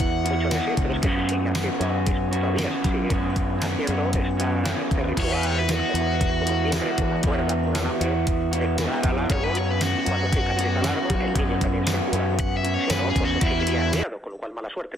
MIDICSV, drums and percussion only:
0, 0, Header, 1, 2, 480
1, 0, Start_track
1, 0, Tempo, 515907
1, 959, Time_signature, 4, 2, 24, 8
1, 13061, End_track
2, 0, Start_track
2, 0, Title_t, "Drums"
2, 0, Note_on_c, 9, 36, 82
2, 0, Note_on_c, 9, 42, 81
2, 90, Note_off_c, 9, 36, 0
2, 90, Note_off_c, 9, 42, 0
2, 239, Note_on_c, 9, 42, 62
2, 332, Note_off_c, 9, 42, 0
2, 476, Note_on_c, 9, 42, 75
2, 476, Note_on_c, 9, 54, 95
2, 478, Note_on_c, 9, 38, 100
2, 569, Note_off_c, 9, 42, 0
2, 569, Note_off_c, 9, 54, 0
2, 571, Note_off_c, 9, 38, 0
2, 719, Note_on_c, 9, 36, 78
2, 719, Note_on_c, 9, 42, 57
2, 812, Note_off_c, 9, 36, 0
2, 812, Note_off_c, 9, 42, 0
2, 957, Note_on_c, 9, 42, 76
2, 959, Note_on_c, 9, 36, 101
2, 1050, Note_off_c, 9, 42, 0
2, 1052, Note_off_c, 9, 36, 0
2, 1198, Note_on_c, 9, 42, 56
2, 1291, Note_off_c, 9, 42, 0
2, 1441, Note_on_c, 9, 42, 75
2, 1441, Note_on_c, 9, 54, 101
2, 1443, Note_on_c, 9, 38, 101
2, 1534, Note_off_c, 9, 42, 0
2, 1534, Note_off_c, 9, 54, 0
2, 1536, Note_off_c, 9, 38, 0
2, 1683, Note_on_c, 9, 42, 55
2, 1776, Note_off_c, 9, 42, 0
2, 1921, Note_on_c, 9, 42, 73
2, 1923, Note_on_c, 9, 36, 80
2, 2014, Note_off_c, 9, 42, 0
2, 2016, Note_off_c, 9, 36, 0
2, 2165, Note_on_c, 9, 42, 51
2, 2258, Note_off_c, 9, 42, 0
2, 2405, Note_on_c, 9, 42, 78
2, 2405, Note_on_c, 9, 54, 97
2, 2407, Note_on_c, 9, 38, 99
2, 2498, Note_off_c, 9, 42, 0
2, 2498, Note_off_c, 9, 54, 0
2, 2500, Note_off_c, 9, 38, 0
2, 2646, Note_on_c, 9, 36, 81
2, 2647, Note_on_c, 9, 42, 63
2, 2739, Note_off_c, 9, 36, 0
2, 2740, Note_off_c, 9, 42, 0
2, 2887, Note_on_c, 9, 36, 111
2, 2888, Note_on_c, 9, 42, 78
2, 2980, Note_off_c, 9, 36, 0
2, 2981, Note_off_c, 9, 42, 0
2, 3126, Note_on_c, 9, 36, 72
2, 3127, Note_on_c, 9, 42, 57
2, 3219, Note_off_c, 9, 36, 0
2, 3220, Note_off_c, 9, 42, 0
2, 3365, Note_on_c, 9, 42, 80
2, 3365, Note_on_c, 9, 54, 104
2, 3367, Note_on_c, 9, 38, 103
2, 3458, Note_off_c, 9, 42, 0
2, 3458, Note_off_c, 9, 54, 0
2, 3460, Note_off_c, 9, 38, 0
2, 3604, Note_on_c, 9, 42, 62
2, 3697, Note_off_c, 9, 42, 0
2, 3843, Note_on_c, 9, 42, 86
2, 3847, Note_on_c, 9, 36, 79
2, 3936, Note_off_c, 9, 42, 0
2, 3940, Note_off_c, 9, 36, 0
2, 4091, Note_on_c, 9, 42, 62
2, 4184, Note_off_c, 9, 42, 0
2, 4331, Note_on_c, 9, 42, 77
2, 4331, Note_on_c, 9, 54, 97
2, 4333, Note_on_c, 9, 38, 103
2, 4424, Note_off_c, 9, 42, 0
2, 4424, Note_off_c, 9, 54, 0
2, 4426, Note_off_c, 9, 38, 0
2, 4570, Note_on_c, 9, 36, 77
2, 4574, Note_on_c, 9, 42, 56
2, 4663, Note_off_c, 9, 36, 0
2, 4668, Note_off_c, 9, 42, 0
2, 4811, Note_on_c, 9, 36, 112
2, 4814, Note_on_c, 9, 42, 82
2, 4814, Note_on_c, 9, 49, 107
2, 4904, Note_off_c, 9, 36, 0
2, 4907, Note_off_c, 9, 42, 0
2, 4907, Note_off_c, 9, 49, 0
2, 5055, Note_on_c, 9, 42, 66
2, 5148, Note_off_c, 9, 42, 0
2, 5292, Note_on_c, 9, 42, 81
2, 5292, Note_on_c, 9, 54, 105
2, 5294, Note_on_c, 9, 38, 102
2, 5385, Note_off_c, 9, 42, 0
2, 5385, Note_off_c, 9, 54, 0
2, 5387, Note_off_c, 9, 38, 0
2, 5537, Note_on_c, 9, 42, 65
2, 5630, Note_off_c, 9, 42, 0
2, 5776, Note_on_c, 9, 36, 82
2, 5778, Note_on_c, 9, 42, 87
2, 5869, Note_off_c, 9, 36, 0
2, 5871, Note_off_c, 9, 42, 0
2, 6018, Note_on_c, 9, 42, 66
2, 6111, Note_off_c, 9, 42, 0
2, 6255, Note_on_c, 9, 42, 85
2, 6255, Note_on_c, 9, 54, 101
2, 6257, Note_on_c, 9, 38, 104
2, 6348, Note_off_c, 9, 42, 0
2, 6348, Note_off_c, 9, 54, 0
2, 6350, Note_off_c, 9, 38, 0
2, 6493, Note_on_c, 9, 42, 71
2, 6495, Note_on_c, 9, 36, 89
2, 6586, Note_off_c, 9, 42, 0
2, 6588, Note_off_c, 9, 36, 0
2, 6727, Note_on_c, 9, 42, 91
2, 6734, Note_on_c, 9, 36, 108
2, 6820, Note_off_c, 9, 42, 0
2, 6827, Note_off_c, 9, 36, 0
2, 6971, Note_on_c, 9, 42, 67
2, 7064, Note_off_c, 9, 42, 0
2, 7210, Note_on_c, 9, 42, 97
2, 7210, Note_on_c, 9, 54, 102
2, 7212, Note_on_c, 9, 38, 102
2, 7303, Note_off_c, 9, 42, 0
2, 7303, Note_off_c, 9, 54, 0
2, 7305, Note_off_c, 9, 38, 0
2, 7454, Note_on_c, 9, 42, 72
2, 7547, Note_off_c, 9, 42, 0
2, 7693, Note_on_c, 9, 42, 89
2, 7695, Note_on_c, 9, 36, 81
2, 7786, Note_off_c, 9, 42, 0
2, 7788, Note_off_c, 9, 36, 0
2, 7935, Note_on_c, 9, 42, 66
2, 8028, Note_off_c, 9, 42, 0
2, 8169, Note_on_c, 9, 42, 94
2, 8169, Note_on_c, 9, 54, 95
2, 8171, Note_on_c, 9, 38, 101
2, 8262, Note_off_c, 9, 42, 0
2, 8262, Note_off_c, 9, 54, 0
2, 8264, Note_off_c, 9, 38, 0
2, 8405, Note_on_c, 9, 42, 68
2, 8410, Note_on_c, 9, 36, 77
2, 8498, Note_off_c, 9, 42, 0
2, 8503, Note_off_c, 9, 36, 0
2, 8649, Note_on_c, 9, 36, 112
2, 8650, Note_on_c, 9, 42, 89
2, 8742, Note_off_c, 9, 36, 0
2, 8743, Note_off_c, 9, 42, 0
2, 8887, Note_on_c, 9, 42, 63
2, 8980, Note_off_c, 9, 42, 0
2, 9126, Note_on_c, 9, 42, 90
2, 9126, Note_on_c, 9, 54, 108
2, 9128, Note_on_c, 9, 38, 103
2, 9219, Note_off_c, 9, 42, 0
2, 9219, Note_off_c, 9, 54, 0
2, 9221, Note_off_c, 9, 38, 0
2, 9364, Note_on_c, 9, 42, 70
2, 9457, Note_off_c, 9, 42, 0
2, 9607, Note_on_c, 9, 36, 83
2, 9608, Note_on_c, 9, 42, 81
2, 9700, Note_off_c, 9, 36, 0
2, 9701, Note_off_c, 9, 42, 0
2, 9850, Note_on_c, 9, 42, 65
2, 9943, Note_off_c, 9, 42, 0
2, 10085, Note_on_c, 9, 42, 91
2, 10085, Note_on_c, 9, 54, 113
2, 10087, Note_on_c, 9, 38, 99
2, 10178, Note_off_c, 9, 42, 0
2, 10178, Note_off_c, 9, 54, 0
2, 10180, Note_off_c, 9, 38, 0
2, 10326, Note_on_c, 9, 42, 70
2, 10327, Note_on_c, 9, 36, 86
2, 10419, Note_off_c, 9, 42, 0
2, 10420, Note_off_c, 9, 36, 0
2, 10565, Note_on_c, 9, 36, 114
2, 10566, Note_on_c, 9, 42, 96
2, 10658, Note_off_c, 9, 36, 0
2, 10659, Note_off_c, 9, 42, 0
2, 10804, Note_on_c, 9, 42, 66
2, 10805, Note_on_c, 9, 36, 72
2, 10897, Note_off_c, 9, 42, 0
2, 10898, Note_off_c, 9, 36, 0
2, 11041, Note_on_c, 9, 42, 90
2, 11041, Note_on_c, 9, 54, 105
2, 11043, Note_on_c, 9, 38, 103
2, 11134, Note_off_c, 9, 42, 0
2, 11134, Note_off_c, 9, 54, 0
2, 11136, Note_off_c, 9, 38, 0
2, 11286, Note_on_c, 9, 42, 70
2, 11379, Note_off_c, 9, 42, 0
2, 11524, Note_on_c, 9, 42, 101
2, 11525, Note_on_c, 9, 36, 88
2, 11617, Note_off_c, 9, 42, 0
2, 11618, Note_off_c, 9, 36, 0
2, 11765, Note_on_c, 9, 42, 68
2, 11859, Note_off_c, 9, 42, 0
2, 12001, Note_on_c, 9, 42, 86
2, 12001, Note_on_c, 9, 54, 98
2, 12002, Note_on_c, 9, 38, 104
2, 12094, Note_off_c, 9, 42, 0
2, 12094, Note_off_c, 9, 54, 0
2, 12095, Note_off_c, 9, 38, 0
2, 12242, Note_on_c, 9, 36, 85
2, 12245, Note_on_c, 9, 42, 70
2, 12335, Note_off_c, 9, 36, 0
2, 12338, Note_off_c, 9, 42, 0
2, 12479, Note_on_c, 9, 42, 92
2, 12482, Note_on_c, 9, 36, 106
2, 12572, Note_off_c, 9, 42, 0
2, 12575, Note_off_c, 9, 36, 0
2, 12717, Note_on_c, 9, 42, 69
2, 12810, Note_off_c, 9, 42, 0
2, 12960, Note_on_c, 9, 42, 94
2, 12960, Note_on_c, 9, 54, 111
2, 12962, Note_on_c, 9, 38, 107
2, 13053, Note_off_c, 9, 42, 0
2, 13053, Note_off_c, 9, 54, 0
2, 13055, Note_off_c, 9, 38, 0
2, 13061, End_track
0, 0, End_of_file